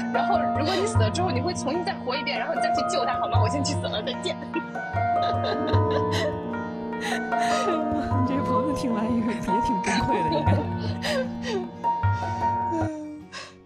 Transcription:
0.00 0.53 A#2 soft
0.00 0.95 F3 medium
0.00 1.57 A#3 medium
0.00 0.96 B4 medium
0.00 0.34 D#5 medium
0.00 0.20 F#5 medium
0.00 1.83 A5 medium
0.14 2.42 F5 medium
0.14 tabla na medium
0.34 0.55 D#5 medium
0.34 tabla ke medium
0.54 2.79 A#2 soft
0.54 2.77 D#5 medium
0.54 tabla na medium
0.54 tabla ge medium
0.75 tabla te medium
0.95 3.40 F3 medium
0.95 3.35 B4 medium
0.95 tabla tin loud
0.95 tabla ge medium
1.36 tabla te medium
1.45 tabla te soft
1.55 2.19 A#3 medium
1.55 tabla ke medium
1.65 tabla te soft
1.74 tabla na medium
2.15 tabla na medium
2.19 4.01 A#3 medium
2.36 2.62 F#5 medium
2.55 4.81 F5 medium
2.55 tabla te medium
2.65 tabla te medium
2.75 2.95 D#5 medium
2.75 tabla ke medium
2.79 5.21 A#2 medium
2.84 tabla te soft
2.94 5.15 D#5 medium
2.94 tabla te medium
3.04 tabla te medium
3.14 tabla ke medium
3.24 tabla te medium
3.34 5.52 B4 medium
3.34 tabla tin loud
3.34 tabla ge medium
3.41 5.82 F3 medium
3.74 tabla te medium
3.85 tabla te medium
3.94 tabla ke medium
4.01 4.61 A#3 medium
4.01 tabla te medium
4.14 tabla na medium
4.54 tabla na medium
4.61 6.43 A#3 medium
4.75 5.02 F#5 medium
4.93 5.68 F5 medium
4.93 tabla na medium
4.93 tabla ge medium
5.13 5.34 D#5 medium
5.13 tabla te medium
5.22 7.64 A#2 medium
5.33 7.51 D#5 medium
5.33 tabla tin medium
5.33 tabla ge medium
5.43 5.64 A3 soft
5.43 5.73 A#3 soft
5.50 5.76 B3 soft
5.50 7.57 D4 soft
5.58 9.18 D#4 soft
5.58 7.17 F4 soft
5.62 7.38 F#4 soft
5.67 8.61 A4 soft
5.67 8.17 A#4 soft
5.73 8.11 B4 medium
5.73 tabla tin loud
5.73 tabla ge medium
5.83 8.25 F3 medium
6.13 tabla te medium
6.23 tabla te medium
6.33 tabla ke medium
6.43 7.04 A#3 medium
6.43 tabla te soft
6.53 tabla na medium
6.93 tabla na medium
7.04 8.85 A#3 medium
7.11 7.38 F#5 medium
7.32 9.53 F5 medium
7.32 tabla na medium
7.51 7.71 D#5 medium
7.51 tabla ke medium
7.65 10.05 A#2 medium
7.71 10.10 D#5 medium
7.71 tabla te medium
7.82 tabla te medium
7.92 tabla ke medium
8.02 tabla te medium
8.11 8.18 B4 medium
8.11 tabla tin loud
8.11 tabla ge loud
8.18 8.26 B4 soft
8.25 10.47 F3 medium
8.25 8.33 B4 medium
8.33 8.40 B4 soft
8.40 8.47 B4 soft
8.48 8.54 B4 medium
8.48 tabla te medium
8.55 9.54 B4 medium
8.60 tabla te medium
8.71 tabla ke soft
8.81 tabla te medium
8.85 9.44 A#3 medium
8.90 tabla te medium
9.00 tabla te medium
9.09 tabla ke medium
9.19 tabla te medium
9.28 tabla na medium
9.44 11.07 A#3 medium
9.44 10.08 A#5 medium
9.44 tabla na medium
9.68 tabla te medium
9.78 tabla te medium
9.87 10.46 F#5 medium
9.87 tabla ke medium
9.98 tabla te medium
10.05 12.25 A#2 medium
10.05 10.47 A#5 medium
10.05 tabla te medium
10.18 tabla te medium
10.28 tabla ke medium
10.37 tabla te medium
10.41 11.90 A5 medium
10.46 12.85 F3 medium
10.46 12.22 F#5 medium
10.46 tabla tin loud
10.46 tabla ge medium
10.86 tabla te medium
10.96 tabla te medium
11.06 11.66 A#3 medium
11.06 tabla ke medium
11.16 tabla te soft
11.25 tabla te medium
11.35 tabla te medium
11.44 tabla ke medium
11.54 tabla te medium
11.64 12.88 A#3 medium
11.64 tabla te medium
11.84 12.40 A#5 medium
11.84 tabla te medium
12.03 tabla na medium
12.03 tabla ge medium
12.22 12.88 A#2 medium
12.22 12.80 F#5 medium
12.22 tabla te soft
12.41 12.88 A#5 medium
12.41 tabla na medium
12.41 tabla ge medium
12.62 tabla te medium
12.81 12.88 F#5 medium
12.81 tabla tin loud
12.81 tabla ge medium

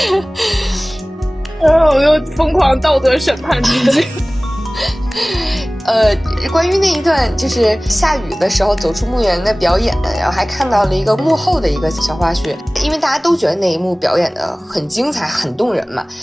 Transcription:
0.00 0.49 D#2 loud
0.00 0.52 F#3 medium
0.00 0.52 C#4 medium
0.00 2.33 F#4 medium
0.00 0.52 D#5 medium
0.00 4.16 D#5 medium
0.00 0.50 A#5 medium
0.08 closed hi-hat medium
0.53 0.97 E1 loud
0.53 2.35 F#3 medium
0.53 2.35 G#3 medium
0.53 2.35 E4 medium
0.53 2.35 G#4 medium
0.53 4.16 D#5 medium
0.53 kick loud
0.53 closed hi-hat medium
0.76 closed hi-hat medium
0.99 closed hi-hat medium
1.22 1.66 E1 loud
1.22 kick medium
1.22 closed hi-hat medium
1.45 finger snap loud
1.45 closed hi-hat medium
1.68 2.34 E1 loud
1.68 kick loud
1.68 closed hi-hat medium
1.91 closed hi-hat medium
2.37 2.59 C#2 loud
2.37 4.18 E3 medium
2.37 4.18 B3 medium
2.37 4.18 C#4 medium
2.37 4.18 E4 medium
2.37 4.18 B4 medium
2.37 kick loud
2.37 closed hi-hat medium
2.59 3.47 C#2 loud
2.59 kick medium
2.59 closed hi-hat medium
2.82 closed hi-hat medium
3.05 closed hi-hat medium
3.17 closed hi-hat soft
3.28 finger snap loud
3.28 closed hi-hat medium
3.28 reverse cymbal medium
3.51 3.98 C#3 loud
3.51 kick loud
3.51 closed hi-hat medium
3.74 closed hi-hat medium
3.97 4.19 G#2 loud
4.20 4.86 G#1 loud
4.20 6.01 B2 medium
4.20 5.10 A#3 medium
4.20 6.01 B3 medium
4.20 7.83 F#4 medium
4.20 6.01 G#4 medium
4.20 7.83 F#5 medium
4.20 6.01 B5 medium
4.20 kick loud
4.20 closed hi-hat medium
4.20 crash loud
4.20 impact medium
4.42 5.80 B3 medium
4.42 4.65 C#6 medium
4.65 5.53 B5 medium
4.65 closed hi-hat medium
4.88 5.10 G#1 loud
4.88 kick medium
4.88 closed hi-hat medium
5.11 6.03 A#3 medium
5.11 finger snap loud
5.11 closed hi-hat medium
5.34 5.78 G#1 loud
5.34 kick loud
5.34 closed hi-hat medium
5.57 closed hi-hat medium
5.80 closed hi-hat medium
6.03 6.25 D#2 loud
6.03 6.94 C#4 medium
6.03 7.84 C#4 medium
6.03 7.84 D#4 medium
6.03 7.84 C#5 medium
6.03 11.49 D#5 loud
6.03 kick loud
6.03 closed hi-hat medium
6.26 7.14 D#2 loud
6.26 7.63 D#4 medium
6.26 6.48 D#6 medium
6.26 kick medium
6.37 cross-stick loud
6.49 7.82 C#6 medium
6.49 closed hi-hat medium
6.72 closed hi-hat medium
6.95 7.86 C#4 medium
6.95 finger snap loud
6.95 closed hi-hat medium
7.17 7.83 D#2 loud
7.17 kick loud
7.17 closed hi-hat medium
7.40 closed hi-hat medium
7.52 cross-stick loud
7.63 cross-stick medium
7.63 closed hi-hat medium
7.86 8.30 E1 loud
7.86 11.49 E3 medium
7.86 8.77 G#3 medium
7.86 9.68 G#3 medium
7.86 9.68 F#4 medium
7.86 9.68 G#4 medium
7.86 11.49 D#5 medium
7.86 9.68 F#5 medium
7.86 kick loud
7.86 closed hi-hat medium
8.10 9.47 D#4 medium
8.10 8.31 A#5 medium
8.32 9.20 G#5 loud
8.32 closed hi-hat medium
8.55 8.99 E1 loud
8.55 kick medium
8.55 closed hi-hat medium
8.78 9.69 G#3 medium
8.78 finger snap loud
8.78 closed hi-hat medium
9.01 9.67 E1 loud
9.01 kick loud
9.01 closed hi-hat medium
9.24 closed hi-hat medium
9.46 closed hi-hat medium
9.69 9.91 C#2 loud
9.69 10.60 B3 loud
9.69 11.51 B3 medium
9.69 11.51 E4 medium
9.69 11.51 C#5 medium
9.69 11.51 B5 medium
9.69 kick loud
9.69 closed hi-hat medium
9.92 10.80 C#2 loud
9.92 11.30 D#4 medium
9.92 10.14 B5 medium
9.92 kick medium
10.04 cross-stick loud
10.15 11.48 G#5 medium
10.15 closed hi-hat medium
10.38 closed hi-hat medium
10.61 11.53 B3 medium
10.61 finger snap loud
10.61 closed hi-hat medium
10.84 11.31 C#3 loud
10.84 kick loud
10.84 closed hi-hat medium
11.07 closed hi-hat medium
11.19 cross-stick loud
11.30 11.51 G#2 loud
11.30 cross-stick medium
11.30 closed hi-hat medium
11.41 closed hi-hat soft
11.52 12.19 G#1 loud
11.52 12.43 A#3 medium
11.52 12.94 B3 medium
11.52 12.94 F#4 medium
11.52 12.94 G#4 medium
11.52 12.94 F#5 medium
11.52 12.94 G#5 medium
11.52 12.94 B5 loud
11.52 kick loud
11.52 closed hi-hat medium
11.75 12.94 B3 medium
11.75 11.98 C#6 medium
11.98 12.86 B5 medium
11.98 closed hi-hat medium
12.21 12.43 G#1 loud
12.21 kick medium
12.21 closed hi-hat medium
12.44 12.94 A#3 medium
12.44 finger snap loud
12.44 closed hi-hat medium
12.67 12.94 G#1 loud
12.67 kick loud
12.67 closed hi-hat medium
12.90 closed hi-hat medium

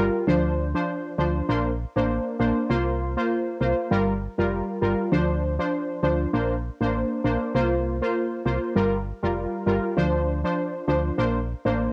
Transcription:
0.00 0.10 G1 medium
0.00 0.25 G3 medium
0.00 0.25 F4 medium
0.00 0.26 A#4 medium
0.27 0.74 D2 loud
0.27 0.71 F3 medium
0.27 0.71 D4 medium
0.27 0.71 C5 loud
0.75 1.15 F3 medium
0.75 1.15 D4 medium
0.75 1.15 C5 medium
1.18 1.42 D2 loud
1.18 1.46 F3 medium
1.18 1.46 D4 medium
1.18 1.47 C5 medium
1.49 1.85 A#1 loud
1.49 1.70 A#3 medium
1.49 1.70 D4 medium
1.49 1.70 C5 loud
1.96 2.19 A1 medium
1.96 2.36 A#3 medium
1.96 2.36 D4 medium
1.96 2.37 C5 medium
2.39 2.53 A#1 medium
2.39 2.68 A#3 medium
2.39 2.68 D4 medium
2.39 2.68 C5 medium
2.69 3.17 C2 loud
2.69 3.13 A#3 loud
2.69 3.13 F4 medium
2.69 3.13 C5 loud
3.17 3.57 A#3 medium
3.17 3.57 F4 medium
3.17 3.58 C5 medium
3.60 3.74 C2 medium
3.60 3.89 A#3 medium
3.60 3.89 F4 medium
3.60 3.89 C5 medium
3.91 4.27 G1 loud
3.91 4.12 G3 loud
3.91 4.13 F4 medium
3.91 4.13 A#4 loud
4.38 4.62 F1 medium
4.38 4.79 G3 medium
4.38 4.79 F4 medium
4.38 4.79 A#4 medium
4.81 4.95 G1 loud
4.81 5.10 G3 medium
4.81 5.10 F4 medium
4.81 5.10 A#4 medium
5.12 5.59 D2 loud
5.12 5.55 F3 medium
5.12 5.55 D4 medium
5.12 5.55 C5 loud
5.59 6.00 F3 medium
5.59 6.00 D4 medium
5.59 6.00 C5 medium
6.03 6.26 D2 loud
6.03 6.31 F3 medium
6.03 6.31 D4 medium
6.03 6.31 C5 medium
6.33 6.70 A#1 loud
6.33 6.55 A#3 loud
6.33 6.55 D4 medium
6.33 6.55 C5 loud
6.81 7.04 A1 medium
6.81 7.21 A#3 medium
6.81 7.21 D4 medium
6.81 7.21 C5 medium
7.24 7.37 A#1 medium
7.24 7.52 A#3 medium
7.24 7.53 D4 medium
7.24 7.53 C5 medium
7.54 8.01 C2 loud
7.54 7.98 A#3 loud
7.54 7.98 F4 medium
7.54 7.98 C5 loud
8.02 8.42 A#3 medium
8.02 8.42 F4 medium
8.02 8.43 C5 medium
8.45 8.59 C2 medium
8.45 8.74 A#3 medium
8.45 8.74 F4 medium
8.45 8.74 C5 medium
8.75 9.12 G1 loud
8.75 8.97 G3 medium
8.75 8.97 F4 medium
8.75 8.98 A#4 loud
9.23 9.46 F1 medium
9.23 9.63 G3 medium
9.23 9.64 F4 medium
9.23 9.64 A#4 medium
9.66 9.80 G1 loud
9.66 9.95 G3 medium
9.66 9.95 F4 medium
9.66 9.95 A#4 medium
9.97 10.44 D2 loud
9.97 10.40 F3 loud
9.97 10.40 D4 medium
9.97 10.40 C5 loud
10.44 10.85 F3 medium
10.44 10.85 D4 medium
10.44 10.85 C5 medium
10.87 11.11 D2 loud
10.87 11.16 F3 medium
10.87 11.16 D4 medium
10.87 11.16 C5 medium
11.18 11.55 A#1 loud
11.18 11.40 A#3 medium
11.18 11.40 D4 medium
11.18 11.40 C5 loud
11.65 11.89 A1 medium
11.65 11.92 A#3 medium
11.65 11.92 D4 medium
11.65 11.92 C5 medium

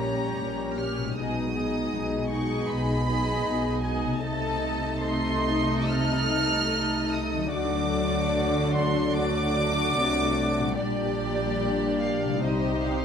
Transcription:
0.00 0.28 A#1 medium
0.00 0.28 A#2 medium
0.00 1.10 A#2 soft
0.00 1.11 G3 soft
0.00 1.12 G3 soft
0.00 0.75 C#4 soft
0.00 1.14 C#4 soft
0.00 1.15 C#4 soft
0.00 0.76 G4 soft
0.00 0.76 C#5 soft
0.00 1.17 C#5 soft
0.00 0.76 A#5 medium
0.38 1.07 A#1 soft
0.38 1.07 A#2 soft
0.78 1.15 C#4 soft
0.78 1.15 G4 soft
0.78 1.15 C#5 soft
0.78 1.16 F6 medium
0.98 4.16 B2 soft
1.02 4.18 G#3 soft
1.07 4.12 D#4 soft
1.11 4.04 G#3 medium
1.11 4.04 D#4 medium
1.11 4.23 B4 soft
1.16 1.83 B1 soft
1.16 1.83 B2 medium
1.16 1.53 B3 soft
1.16 1.54 D#4 soft
1.16 1.53 G#4 soft
1.16 1.53 D#5 soft
1.16 2.30 D#6 medium
1.54 2.29 B3 soft
1.54 2.29 D#4 soft
1.54 2.29 G#4 soft
1.54 2.28 D#5 soft
1.93 2.60 B1 medium
1.93 2.60 B2 medium
2.30 3.07 B3 soft
2.30 3.07 D#4 soft
2.30 3.05 G#4 soft
2.30 3.05 D#5 soft
2.30 2.68 C#6 medium
2.69 3.37 B1 medium
2.69 3.37 B2 medium
2.69 3.83 B5 medium
3.06 3.82 B3 soft
3.06 3.82 D#4 soft
3.06 3.81 G#4 medium
3.06 3.81 D#5 medium
3.46 4.13 B1 medium
3.46 4.13 B2 medium
3.82 4.22 B3 soft
3.82 4.22 D#4 medium
3.82 4.21 G#4 soft
3.82 4.21 D#5 soft
3.82 4.20 G#5 medium
4.04 7.46 C3 soft
4.09 7.99 A3 soft
4.13 7.51 D#4 soft
4.18 7.48 C2 medium
4.18 7.48 A3 medium
4.18 7.48 D#4 medium
4.18 7.46 A4 soft
4.18 5.02 A5 medium
4.24 7.49 C3 medium
4.24 4.99 A3 medium
4.24 5.00 D#4 medium
4.24 4.99 A4 medium
4.24 5.00 D#5 medium
5.03 7.48 A3 medium
5.03 7.48 D#4 medium
5.03 7.49 A4 medium
5.03 7.49 D#5 medium
5.03 5.91 C6 medium
5.89 7.11 F6 loud
7.13 7.52 D#6 medium
7.34 10.71 D3 medium
7.38 10.73 F#3 soft
7.43 10.67 D4 soft
7.47 10.78 A4 soft
7.47 9.11 D5 medium
7.52 9.96 D2 medium
7.52 9.96 D3 medium
7.52 10.59 F#3 medium
7.52 9.11 A3 medium
7.52 12.43 D4 medium
7.52 9.12 D4 medium
7.52 9.11 F#4 medium
7.52 8.72 D6 medium
8.76 9.15 C6 medium
9.13 10.74 A3 medium
9.13 10.74 D4 medium
9.13 10.72 F#4 medium
9.13 10.73 D5 medium
9.13 10.77 D6 loud
9.96 10.75 C2 medium
9.96 10.76 C3 medium
10.59 12.37 A#2 soft
10.63 12.28 G3 soft
10.68 12.42 D4 soft
10.72 12.42 A#1 medium
10.72 12.42 A#2 medium
10.72 13.04 G3 medium
10.72 12.44 D5 soft
10.72 11.98 D5 medium
10.77 12.41 G3 medium
10.77 12.39 D4 medium
10.77 12.42 G4 medium
10.77 12.39 D5 medium
12.02 12.43 F5 medium
12.24 13.04 C3 soft
12.29 13.04 G3 soft
12.33 13.04 D#4 soft
12.38 13.04 C5 soft
12.42 13.04 C2 medium
12.42 13.04 C3 medium
12.42 13.04 G3 soft
12.42 13.04 D#4 medium
12.42 13.04 G4 medium
12.42 13.04 C5 medium
12.42 12.85 D#5 medium
12.85 13.04 F5 medium

